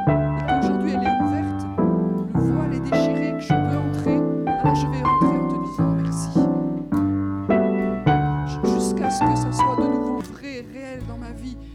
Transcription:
0.07 D2 E5
0.48 F#5
0.62 G3 B3 F#4
0.94 F#5
1.05 G5
1.20 G2
1.77 F3 G3 A3 B3 E4
2.34 C2 E3
2.92 E3 A3 C4 D4 E5
3.50 G1 F#5
4.06 E3 A3 C4 D4
4.47 G5
4.64 D2 A5
5.05 C6
5.20 E3 F#3 C4 D4
5.79 A1
6.35 E3 F#3 C4 D4
6.92 G2
7.49 G3 A3 B3 F#4 E5
8.06 D2 F#5
8.63 G3 A3 B3 F#4
9.04 G5
9.21 B1 A5
9.59 B5
9.77 A3 B3 C#4 D4

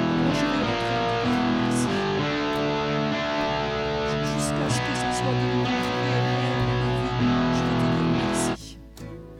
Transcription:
Already playing: E2 B2 E3
0.29 D3 A3 D4
0.61 A#2 F3 A#3
1.24 E2 B2 E3
1.87 G2 D3 G3
2.19 D3 A3
2.23 D4
3.11 D3 A3 D4
4.69 B2 F#3
4.73 B3
5.65 B2 F#3 B3
7.19 E2 B2 E3
8.14 E2 B2 E3

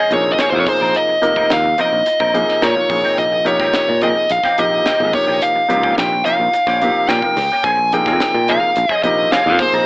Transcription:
Already playing: D#5
0.00 F3 C4 C#4 G#4
0.11 A#1 C3 F3 A#3 D#4 G#4 C#5, muted clean electric guitar stroke, closed hi-hat
0.31 D#5
0.38 F3 C4 C#4 G#4 C#5, muted fingered electric bass stroke, snare, closed hi-hat
0.50 F2 C3 F3 A#3 D#4 F4 C5, muted clean electric guitar stroke
0.60 C#5
0.66 C3 F3 A#3 D#4 G#4 C5, muted fingered electric bass stroke, muted clean electric guitar stroke, kick, open hi-hat
0.81 A#1 C4 D#4 A#4
0.95 D#5, closed hi-hat
1.09 muted fingered electric bass stroke, muted clean electric guitar stroke
1.22 F1 C3 F3 A#3 D#4 A#4, muted clean electric guitar stroke, closed hi-hat
1.36 F3 C4 D#4 A#4, kick
1.50 D#2 F5, snare, closed hi-hat
1.65 muted clean electric guitar stroke
1.78 C3 F3 A#3 C4 D#4 F4 A#4 D#5, closed hi-hat
1.93 A#1, muted clean electric guitar stroke
2.06 D#4 F4, muted clean electric guitar stroke, closed hi-hat
2.20 A#1 F3 C4 D#4 A#4, kick
2.34 C3 F3 A#3 D#4 G#4, muted clean electric guitar stroke, closed hi-hat
2.49 muted fingered electric bass stroke, snare
2.62 A#2 F3 C4 D#4 A#4 C#5, snare, closed hi-hat
2.76 C3 F3 A#3 D#4 F4, muted clean electric guitar stroke
2.90 A#1 C3 F3 A#3 D#4 G#4, muted clean electric guitar stroke, kick, open hi-hat
3.04 C4 D#4 G4
3.18 A#1 D#5, closed hi-hat
3.32 muted clean electric guitar stroke
3.45 C3 F3 A#3 D#4 G4 C#5, muted clean electric guitar stroke, closed hi-hat
3.60 G#1 F3 C4 D#4 G4, kick, snare
3.73 muted fingered electric bass stroke, snare, closed hi-hat
3.88 A#2, muted clean electric guitar stroke
4.01 C3 F3 A#3 C4 D#4 G4 G#4 D#5, closed hi-hat
4.16 muted clean electric guitar stroke, muted fingered electric bass stroke
4.29 A#1 D#4 G#4 F5, muted clean electric guitar stroke, closed hi-hat
4.44 F3 C4 D#4 G4, kick, snare
4.58 A#1 C3 F3 A#3 D#4 G4 D#5, muted clean electric guitar stroke, closed hi-hat
4.86 F3 C4 D#4 G4, muted fingered electric bass stroke, snare, closed hi-hat
5.00 G#1 C3 F3 A#3 D#4 G#4, muted clean electric guitar stroke
5.13 C3 F3 A#3 D#4 G4 C#5, muted fingered electric bass stroke, muted clean electric guitar stroke, kick, open hi-hat
5.27 A#1 A#3 C#4 G4
5.42 F5, closed hi-hat
5.55 muted clean electric guitar stroke, muted fingered electric bass stroke
5.68 C#2 C3 F3 A#3 D#4 G4, muted clean electric guitar stroke, closed hi-hat
5.83 F3 A#3 C#4 G4, kick
5.98 A#1 G5, snare, closed hi-hat
6.12 muted clean electric guitar stroke
6.25 C3 F3 A#3 C#4 D#4 F4 G4 F5, closed hi-hat
6.40 A#1, muted clean electric guitar stroke
6.53 D#4 F4, muted fingered electric bass stroke, muted clean electric guitar stroke, closed hi-hat
6.67 A#1 F3 A#3 C#4 G4, kick, snare
6.82 C3 F3 A#3 D#4 G4, muted clean electric guitar stroke, closed hi-hat
6.95 muted fingered electric bass stroke
7.08 A#2 F3 A#3 C#4 G4 G5, snare, closed hi-hat
7.22 C3 F3 A#3 D#4 A#4, muted clean electric guitar stroke, kick
7.37 C#2 D#4 G4, muted clean electric guitar stroke, snare, open hi-hat
7.52 A#3 C#4 G4
7.64 A#1 F3 C4 C#4 G#4 G#5, kick, closed hi-hat
7.80 muted clean electric guitar stroke
7.92 C3 F3 A#3 D#4 G#4 G5, muted clean electric guitar stroke, closed hi-hat
8.06 F2 F3 C4 C#4 G#4, kick, snare
8.20 muted fingered electric bass stroke, snare, closed hi-hat
8.34 A#2, muted clean electric guitar stroke
8.48 C3 F3 A#3 C4 C#4 D#4 G#4 F5, closed hi-hat
8.62 muted clean electric guitar stroke, muted fingered electric bass stroke
8.76 A#1, muted clean electric guitar stroke, closed hi-hat
8.89 F3 C4 C#4 G#4, kick
9.03 A#1 C3 F3 A#3 D#4 G4 D#5, muted clean electric guitar stroke, closed hi-hat
9.32 F3 C4 C#4 G#4 F5, muted fingered electric bass stroke, snare, closed hi-hat
9.46 F2 C3 F3 A#3 D#4 F4, muted clean electric guitar stroke
9.59 C3 F3 A#3 D#4 G#4 C5, muted fingered electric bass stroke, muted clean electric guitar stroke, kick, open hi-hat
9.74 A#1 C4 D#4 A#4

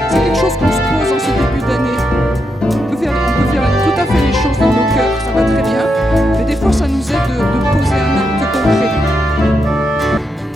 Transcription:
0.00 A4 F5 A5
0.10 G1 C3 E3 G3 C4 E4 A#4 G5 A#5
0.37 C5 A5 C6
0.60 F2 C3 F3 A3 C4 F4 A4 F5 A5
0.99 G4 E5 G5
1.35 C2 F3 A#3 D4 F4 D5 F5
1.61 A#1 D4 A#4 D5
2.11 F1 F3 A#3 D4 F4
2.36 G1
2.60 A1 D3 A3 D4 F4
3.10 F4 D5 F5
3.35 A1 B2 D3 G3 B3 G4
3.47 F4 D5 F5
3.59 G1 G4 D5 G5
3.96 A4 F5 A5
4.09 D2 B2 D3 G3 B3 G4 B4 G5 B5
4.34 G1 C5 A5 C6
4.59 A1 E3 A3 C#4 E4 A4 E5 A5
4.97 G4 E5 G5
5.33 E1 E3 A3 C#4 E4 C#5 E5
5.61 C#4 A4 C#5
6.10 A1 E3 A3 C#4 E4
6.61 D2 D3 A3 D4 F4
7.13 F4 D5 F5
7.38 A1 D3 G3 A#3 D4 G4 A#4 D5
7.63 G1 A4 D5 A5
7.81 A4 A5
7.89 G4 E5 G5
8.13 D2 D3 G3 A#3 D4 G4
8.38 F4 D5 F5
8.63 A1 E3 A3 C#4 E4 G4 E5 G5
9.01 F4 D5 F5
9.36 E1 D3 A3 D4 E4 F4 E5
9.41 C#5
9.63 D2 D4 A4 D5
10.11 A1 D3 A3 D4 F4

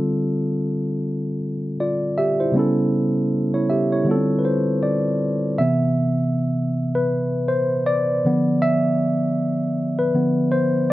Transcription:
Already playing: D3 G3 C4 F4 A4
1.80 F4 D5
2.18 G4 E5
2.40 E4 C5
2.52 C#3 G3 B3
2.56 C#4 E4 A4
3.54 E4 C#5
3.70 G4 E5
3.92 E4 C#5
4.05 D3 G3 B3
4.09 F4 A4
4.14 C4
4.39 B4
4.45 C5
4.83 D5
5.58 C3 E3 B3 E5
6.95 B4
7.48 C5
7.86 D5
8.25 D3 F3 B3
8.62 E5
9.99 B4
10.14 D3 F3 B3
10.52 C5

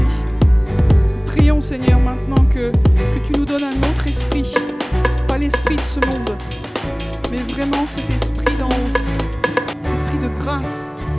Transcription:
0.42 kick
0.79 kick
0.90 kick
1.39 kick
1.88 kick
2.37 kick
2.74 kick
2.85 kick
3.34 kick, closed hi-hat
3.47 snare, closed hi-hat
3.59 closed hi-hat, open hi-hat
3.71 snare, closed hi-hat
3.83 kick, snare, closed hi-hat
3.96 snare, closed hi-hat
4.07 closed hi-hat, open hi-hat
4.20 snare, closed hi-hat
4.32 kick, closed hi-hat
4.45 closed hi-hat
4.56 cross-stick, snare, closed hi-hat, open hi-hat
4.69 kick, closed hi-hat
4.80 kick, snare, closed hi-hat
4.94 snare
5.05 cross-stick, closed hi-hat, open hi-hat
5.18 closed hi-hat
5.29 kick, closed hi-hat
5.42 closed hi-hat
5.54 cross-stick, closed hi-hat, open hi-hat
5.67 cross-stick, closed hi-hat
5.78 kick, snare, closed hi-hat, open hi-hat
5.91 closed hi-hat
6.02 cross-stick, closed hi-hat, open hi-hat
6.15 closed hi-hat
6.27 kick, closed hi-hat
6.40 snare, closed hi-hat
6.51 closed hi-hat, open hi-hat
6.64 kick, snare, closed hi-hat
6.76 kick, snare, closed hi-hat
7.00 closed hi-hat, open hi-hat
7.13 closed hi-hat
7.24 kick, closed hi-hat
7.37 snare, closed hi-hat
7.49 closed hi-hat, open hi-hat
7.62 snare, closed hi-hat
7.73 kick, snare, closed hi-hat
7.86 snare, closed hi-hat
7.98 closed hi-hat, open hi-hat
8.11 snare, closed hi-hat
8.22 kick, closed hi-hat
8.35 closed hi-hat
8.46 cross-stick, snare, closed hi-hat, open hi-hat
8.59 kick, closed hi-hat
8.71 kick, snare, closed hi-hat
8.84 snare
8.95 cross-stick, closed hi-hat, open hi-hat
9.08 closed hi-hat
9.20 kick, closed hi-hat
9.33 closed hi-hat
9.44 cross-stick, closed hi-hat, open hi-hat
9.57 cross-stick, closed hi-hat
9.68 kick, snare, closed hi-hat, open hi-hat

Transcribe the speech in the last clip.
Nous prions Seigneur maintenant que, que tu nous donnes un autre esprit, pas l'esprit de ce monde, mais vraiment cet esprit d'en haut, cet esprit de grâce,